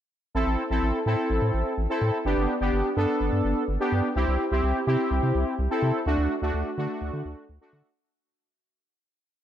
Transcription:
0.34 0.44 A1 loud
0.34 0.63 C4 medium
0.34 0.63 E4 medium
0.34 0.63 A4 loud
0.47 0.56 A1 loud
0.70 0.80 A1 medium
0.70 0.99 C4 medium
0.70 0.99 E4 medium
0.70 0.99 A4 medium
0.82 0.92 A1 loud
1.06 1.16 A2 medium
1.06 1.73 C4 medium
1.06 1.73 E4 medium
1.06 1.73 A4 medium
1.30 1.39 A1 loud
1.42 1.51 A2 loud
1.54 1.63 A1 loud
1.78 1.87 A1 loud
1.89 2.18 C4 medium
1.89 2.18 E4 medium
1.89 2.18 A4 medium
2.01 2.11 A2 loud
2.25 2.35 G1 loud
2.25 2.54 B3 medium
2.25 2.54 D4 medium
2.25 2.54 G4 loud
2.37 2.47 G1 loud
2.61 2.70 G1 medium
2.61 2.90 B3 medium
2.61 2.90 D4 medium
2.61 2.90 G4 medium
2.73 2.82 G1 loud
2.96 3.06 G2 loud
2.96 3.63 B3 medium
2.96 3.63 D4 medium
2.96 3.63 A4 loud
3.20 3.30 G1 loud
3.33 3.42 G2 loud
3.44 3.54 G1 loud
3.68 3.78 G1 loud
3.80 4.09 B3 medium
3.80 4.09 D4 medium
3.80 4.09 G4 medium
3.92 4.02 G2 loud
4.16 4.25 C2 loud
4.16 4.44 C4 medium
4.16 4.44 E4 medium
4.16 4.44 G4 loud
4.28 4.37 C2 medium
4.51 4.61 C2 loud
4.51 4.80 C4 medium
4.51 4.80 E4 medium
4.51 4.80 G4 medium
4.63 4.73 C2 loud
4.87 4.97 C3 loud
4.87 5.54 C4 medium
4.87 5.54 E4 medium
4.87 5.54 G4 medium
5.11 5.20 C2 loud
5.23 5.32 C3 medium
5.35 5.44 C2 medium
5.59 5.68 C2 loud
5.70 5.99 C4 medium
5.70 5.99 E4 medium
5.70 5.99 A4 medium
5.82 5.92 C3 medium
6.06 6.16 D2 loud
6.06 6.35 A3 medium
6.06 6.35 D4 medium
6.06 6.35 F#4 loud
6.18 6.28 D2 loud
6.42 6.51 D2 medium
6.42 6.71 A3 medium
6.42 6.71 D4 medium
6.42 6.71 F#4 medium
6.54 6.63 D2 loud
6.78 6.87 D3 loud
6.78 7.45 A3 medium
6.78 7.45 D4 medium
6.78 7.45 F#4 loud
7.01 7.11 D2 loud
7.13 7.23 D3 medium
7.25 7.35 D2 loud
7.49 7.59 D2 loud
7.61 7.90 A3 medium
7.61 7.90 D4 medium
7.61 7.90 F#4 medium
7.73 7.82 D3 loud

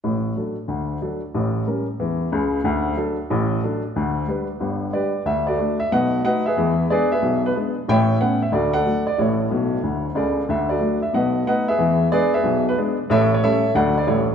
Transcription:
0.04 0.32 A1 soft
0.04 0.32 A2 medium
0.37 0.55 F#3 soft
0.37 0.55 D4 soft
0.37 0.55 A4 soft
0.68 0.97 D2 medium
0.68 0.96 D3 medium
1.02 1.20 F#3 soft
1.02 1.20 D4 soft
1.02 1.20 A4 soft
1.34 1.62 A1 medium
1.34 1.63 A2 medium
1.67 1.85 G3 soft
1.67 1.85 C#4 soft
1.67 1.86 A#4 soft
2.00 2.28 E2 medium
2.00 2.28 E3 medium
2.32 2.59 C#2 medium
2.32 2.59 C#3 medium
2.64 2.93 D2 medium
2.64 2.92 D3 medium
2.97 3.15 F#3 soft
2.97 3.15 D4 soft
2.97 3.16 A4 medium
3.30 3.58 A1 medium
3.30 3.58 A2 medium
3.63 3.81 F#3 soft
3.63 3.81 D4 medium
3.63 3.82 A4 medium
3.96 4.24 D2 medium
3.96 4.24 D3 medium
4.28 4.46 G3 soft
4.28 4.47 D4 soft
4.28 4.47 B4 soft
4.60 4.89 G1 medium
4.60 4.89 G2 medium
4.93 5.11 G3 soft
4.93 5.12 D4 soft
4.93 5.25 G4 soft
4.93 5.25 B4 soft
4.93 5.21 D5 medium
5.26 5.54 D2 medium
5.26 5.54 D3 medium
5.26 5.44 E5 medium
5.47 5.57 F#4 medium
5.47 5.78 A4 medium
5.47 5.75 D5 medium
5.58 5.77 A3 soft
5.58 5.77 D4 soft
5.58 5.77 F#4 soft
5.80 5.90 E5 medium
5.92 6.20 B1 medium
5.92 6.20 B2 medium
5.92 6.23 B4 medium
5.92 6.23 D#5 medium
5.92 6.20 F#5 medium
6.24 6.42 A3 soft
6.24 6.42 D#4 soft
6.24 6.43 F#4 soft
6.24 6.45 B4 medium
6.24 6.45 D#5 medium
6.24 6.42 F#5 medium
6.46 6.88 G#4 medium
6.46 6.88 B4 medium
6.46 6.83 E5 medium
6.57 6.85 E2 medium
6.57 6.85 E3 medium
6.90 7.08 G#3 soft
6.90 7.08 B3 medium
6.90 7.08 D4 medium
6.90 7.11 G#4 medium
6.90 7.11 B4 medium
6.90 7.09 D5 medium
7.12 7.43 G#4 medium
7.12 7.43 B4 medium
7.12 7.39 E5 medium
7.22 7.50 B1 medium
7.22 7.50 B2 medium
7.46 7.55 B4 medium
7.55 7.73 G#3 soft
7.55 7.73 B3 soft
7.55 7.74 D4 soft
7.88 8.16 A1 medium
7.88 8.16 A2 medium
7.88 8.20 C#5 medium
7.88 8.20 E5 medium
7.88 8.16 G5 loud
8.20 8.38 A3 soft
8.20 8.38 B3 soft
8.20 8.39 C#4 medium
8.20 8.39 F#5 medium
8.42 8.52 E5 medium
8.52 8.80 D2 medium
8.52 8.80 D3 medium
8.52 8.73 F#4 medium
8.52 8.73 A4 medium
8.52 8.71 D5 medium
8.73 9.05 A4 medium
8.73 9.05 D5 medium
8.73 9.01 F#5 medium
8.85 9.03 F#3 soft
8.85 9.04 A3 soft
8.85 9.04 D4 soft
9.07 9.17 D5 medium
9.18 9.46 A1 medium
9.18 9.47 A2 medium
9.18 10.13 E4 soft
9.18 10.13 A4 medium
9.18 10.02 C#5 medium
9.51 9.76 B1 medium
9.51 9.75 B2 medium
9.83 10.08 D2 medium
9.83 10.08 D3 medium
10.15 10.40 C#2 medium
10.15 10.40 C#3 medium
10.15 10.47 A4 soft
10.15 10.44 D5 medium
10.49 10.77 D2 medium
10.49 10.77 D3 medium
10.49 10.67 E5 medium
10.69 11.01 F#4 medium
10.69 11.01 A4 medium
10.69 10.97 D5 medium
10.81 10.99 F#3 soft
10.81 10.99 A3 soft
10.81 10.99 D4 soft
11.02 11.13 E5 medium
11.13 11.42 B1 medium
11.13 11.42 B2 medium
11.13 11.45 B4 medium
11.13 11.45 D#5 medium
11.13 11.42 F#5 medium
11.47 11.65 A3 soft
11.47 11.65 B3 soft
11.47 11.66 D#4 soft
11.47 11.67 B4 medium
11.47 11.67 D#5 medium
11.47 11.65 F#5 medium
11.68 12.10 G#4 medium
11.68 12.10 B4 medium
11.68 12.06 E5 medium
11.79 12.07 E2 medium
11.79 12.07 E3 medium
12.12 12.30 G#3 medium
12.12 12.30 B3 soft
12.12 12.30 D4 medium
12.12 12.33 G#4 medium
12.12 12.33 B4 medium
12.12 12.31 D5 loud
12.34 12.65 G#4 medium
12.34 12.65 B4 medium
12.34 12.62 E5 medium
12.44 12.72 B1 medium
12.44 12.72 B2 medium
12.69 12.77 B4 medium
12.78 12.95 G#3 medium
12.78 12.96 B3 soft
12.78 12.96 D4 medium
13.10 13.38 A1 medium
13.10 13.38 A2 medium
13.10 13.31 A4 medium
13.10 13.31 C#5 medium
13.10 13.29 E5 loud
13.34 13.42 C#5 medium
13.43 13.61 G3 medium
13.43 13.61 A3 medium
13.43 13.61 C#4 medium
13.43 13.74 A4 medium
13.43 13.74 C#5 medium
13.43 13.71 E5 loud
13.75 14.03 D2 medium
13.75 14.02 D3 medium
13.75 13.93 F#3 soft
13.75 13.93 A3 soft
13.75 13.94 D4 soft
13.75 13.96 A4 medium
13.75 13.96 D5 medium
13.75 13.94 F#5 medium
13.98 14.06 D5 medium
14.07 14.35 A1 medium
14.07 14.35 A2 medium
14.07 14.25 G3 soft
14.07 14.25 A3 soft
14.07 14.26 E4 soft
14.07 14.35 G4 medium
14.07 14.35 A4 medium
14.07 14.35 C#5 medium

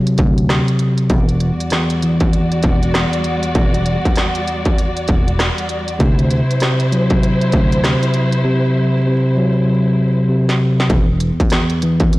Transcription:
0.00 0.49 C3 loud
0.00 1.10 F#3 medium
0.07 closed hi-hat medium
0.18 0.59 D2 medium
0.18 kick loud
0.18 closed hi-hat medium
0.38 closed hi-hat medium
0.49 1.10 C3 medium
0.49 cross-stick medium
0.49 snare loud
0.49 closed hi-hat medium
0.68 closed hi-hat medium
0.79 closed hi-hat medium
0.98 closed hi-hat medium
1.10 1.50 E1 loud
1.10 1.70 E2 loud
1.10 5.96 G3 medium
1.10 5.96 F#4 medium
1.10 5.96 D5 medium
1.10 kick loud
1.10 closed hi-hat medium
1.29 closed hi-hat medium
1.40 closed hi-hat medium
1.60 closed hi-hat medium
1.70 2.94 E2 medium
1.70 cross-stick medium
1.70 snare loud
1.70 closed hi-hat medium
1.90 closed hi-hat medium
2.02 3.56 E3 medium
2.02 closed hi-hat medium
2.20 kick medium
2.20 closed hi-hat soft
2.33 closed hi-hat medium
2.52 closed hi-hat medium
2.63 3.04 E1 medium
2.63 kick loud
2.63 closed hi-hat medium
2.83 closed hi-hat medium
2.94 3.56 E2 medium
2.94 cross-stick medium
2.94 snare loud
2.94 closed hi-hat medium
3.13 closed hi-hat medium
3.24 closed hi-hat medium
3.43 closed hi-hat medium
3.55 3.95 E1 loud
3.55 kick loud
3.55 closed hi-hat medium
3.74 closed hi-hat medium
3.86 closed hi-hat medium
4.05 kick medium
4.05 closed hi-hat medium
4.16 cross-stick medium
4.16 snare loud
4.16 closed hi-hat medium
4.35 closed hi-hat medium
4.48 closed hi-hat medium
4.65 kick medium
4.65 closed hi-hat soft
4.78 closed hi-hat medium
4.97 closed hi-hat medium
5.08 5.49 E1 medium
5.08 kick loud
5.08 closed hi-hat medium
5.28 closed hi-hat medium
5.39 cross-stick loud
5.39 snare loud
5.39 closed hi-hat medium
5.58 closed hi-hat medium
5.69 closed hi-hat medium
5.88 closed hi-hat medium
5.99 6.40 D2 loud
5.99 6.60 C3 medium
5.99 10.86 F#3 medium
5.99 10.87 E4 medium
5.99 10.86 C5 medium
5.99 kick loud
5.99 closed hi-hat medium
6.19 closed hi-hat medium
6.31 closed hi-hat medium
6.51 closed hi-hat medium
6.60 7.84 C3 medium
6.60 cross-stick medium
6.60 snare loud
6.60 closed hi-hat medium
6.80 closed hi-hat medium
6.92 9.35 F#3 medium
6.92 closed hi-hat medium
7.10 kick medium
7.10 closed hi-hat soft
7.23 closed hi-hat medium
7.41 closed hi-hat medium
7.52 7.93 D2 loud
7.52 kick loud
7.52 closed hi-hat medium
7.72 closed hi-hat medium
7.84 8.43 C3 medium
7.84 cross-stick medium
7.84 snare loud
7.84 closed hi-hat medium
8.03 closed hi-hat medium
8.14 closed hi-hat medium
8.33 closed hi-hat medium
8.44 9.05 C3 loud
9.07 10.27 C3 medium
9.37 10.90 F#3 medium
10.28 10.90 C3 medium
10.49 snare medium
10.80 snare medium
10.90 11.30 E1 loud
10.90 11.50 E2 loud
10.90 kick loud
10.90 closed hi-hat medium
11.20 closed hi-hat medium
11.40 kick medium
11.40 closed hi-hat medium
11.50 12.19 E2 medium
11.50 cross-stick medium
11.50 snare loud
11.50 closed hi-hat medium
11.70 closed hi-hat soft
11.82 12.19 E3 medium
11.82 closed hi-hat medium
12.00 kick medium
12.00 closed hi-hat medium
12.13 closed hi-hat medium

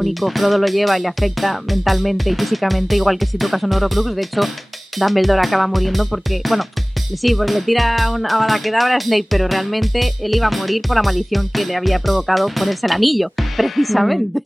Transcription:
0.17 closed hi-hat medium
0.17 tambourine soft
0.27 snare soft
0.36 snare loud
0.36 closed hi-hat medium
0.36 tambourine loud
0.52 closed hi-hat soft
0.67 closed hi-hat medium
0.67 tambourine soft
0.87 closed hi-hat medium
0.87 tambourine medium
1.17 kick medium
1.17 closed hi-hat medium
1.17 tambourine soft
1.37 snare medium
1.37 closed hi-hat medium
1.37 tambourine medium
1.69 kick medium
1.69 closed hi-hat medium
1.69 tambourine soft
1.88 kick medium
1.88 closed hi-hat medium
1.88 tambourine medium
2.19 kick medium
2.19 closed hi-hat medium
2.19 tambourine soft
2.29 snare soft
2.39 snare loud
2.39 closed hi-hat medium
2.39 tambourine medium
2.55 closed hi-hat medium
2.70 kick medium
2.70 closed hi-hat medium
2.70 tambourine medium
2.90 kick loud
2.90 closed hi-hat loud
2.90 tambourine medium
3.20 kick medium
3.20 closed hi-hat medium
3.20 tambourine soft
3.40 snare loud
3.40 closed hi-hat medium
3.40 tambourine medium
3.72 kick medium
3.72 snare soft
3.72 closed hi-hat medium
3.72 tambourine medium
3.91 kick medium
3.91 closed hi-hat medium
3.91 tambourine medium
4.21 closed hi-hat medium
4.21 tambourine soft
4.33 snare soft
4.42 snare loud
4.42 closed hi-hat medium
4.42 tambourine loud
4.58 closed hi-hat soft
4.73 closed hi-hat medium
4.73 tambourine medium
4.93 closed hi-hat medium
4.93 tambourine medium
5.08 closed hi-hat medium
5.24 kick medium
5.24 closed hi-hat medium
5.24 tambourine soft
5.43 snare loud
5.43 closed hi-hat medium
5.43 tambourine medium
5.75 kick medium
5.75 closed hi-hat medium
5.75 tambourine medium
5.85 snare soft
5.94 kick medium
5.94 closed hi-hat medium
5.94 tambourine medium
6.25 kick medium
6.25 closed hi-hat medium
6.25 tambourine soft
6.45 snare loud
6.45 closed hi-hat medium
6.45 tambourine loud
6.61 closed hi-hat soft
6.76 kick medium
6.76 closed hi-hat medium
6.76 tambourine soft
6.97 kick loud
6.97 closed hi-hat medium
6.97 tambourine medium
7.28 kick medium
7.28 closed hi-hat medium
7.28 tambourine soft
7.48 snare medium
7.48 closed hi-hat medium
7.48 tambourine medium
7.78 kick medium
7.78 snare soft
7.78 closed hi-hat medium
7.78 tambourine soft
7.98 kick medium
7.98 closed hi-hat medium
7.98 tambourine medium
8.29 closed hi-hat medium
8.29 tambourine soft
8.40 snare soft
8.49 snare loud
8.49 closed hi-hat medium
8.49 tambourine loud
8.64 closed hi-hat soft
8.80 closed hi-hat medium
8.80 tambourine medium
9.00 closed hi-hat medium
9.00 tambourine medium
9.31 kick medium
9.31 closed hi-hat medium
9.31 tambourine soft
9.51 snare loud
9.51 closed hi-hat medium
9.51 tambourine medium
9.82 kick medium
9.82 closed hi-hat medium
9.82 tambourine soft
10.02 kick medium
10.02 closed hi-hat medium
10.02 tambourine medium
10.33 kick medium
10.33 closed hi-hat medium
10.33 tambourine soft
10.43 snare soft
10.52 snare loud
10.52 closed hi-hat medium
10.52 tambourine loud
10.68 closed hi-hat soft
10.84 kick medium
10.84 closed hi-hat medium
10.84 tambourine soft
11.04 kick loud
11.04 closed hi-hat medium
11.04 tambourine medium
11.35 kick medium
11.35 closed hi-hat medium
11.35 tambourine soft
11.55 snare loud
11.55 closed hi-hat medium
11.55 tambourine medium
11.86 kick medium
11.86 snare soft
11.86 closed hi-hat medium
11.86 tambourine medium
12.06 kick medium
12.06 closed hi-hat medium
12.06 tambourine medium
12.37 closed hi-hat medium
12.37 tambourine soft
12.47 snare soft
12.56 snare loud
12.56 closed hi-hat medium
12.56 tambourine loud
12.72 closed hi-hat soft
12.88 closed hi-hat medium
12.88 tambourine soft
13.38 kick loud
13.38 snare loud
13.38 crash medium

